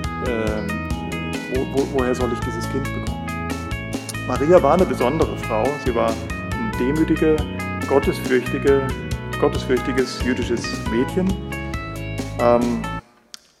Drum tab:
HH |x--x--x--x--x--x--x--x--x--x--|x--x--x--x--x--x--x--x--x--x--|x--x--x--x--x--x--x--x--x--x--|x--x--x--x--x--x--x--x--x--x--|
SD |------o-----o-----o--o--o-----|------------------o-----o--o--|------o-----------o-----o--o--|---o--------------o-----o-----|
T2 |------------------------------|------------------------------|------------------------------|------------------------------|
BD |o--o--o-----o--------o-----o--|o--o--------o--------o--------|o--o--o-----o--------o-----o--|o--o--------o--------o--------|

HH |x--x--x--x--x--x--x--x--------|x--x--x--x--x--x--x--x--x--x--|
SD |---o--------------o--o------o-|------------------o-----o-----|
T2 |--------------------------o---|------------------------------|
BD |o--o--o-----o--------o--o-----|o-----o-----o-----------------|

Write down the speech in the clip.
äh, wo, wo, woher soll ich dieses Kind bekommen? Maria war eine besondere Frau. Sie war ein demütige, gottesfürchtige, gottesfürchtiges jüdisches Mädchen, ähm,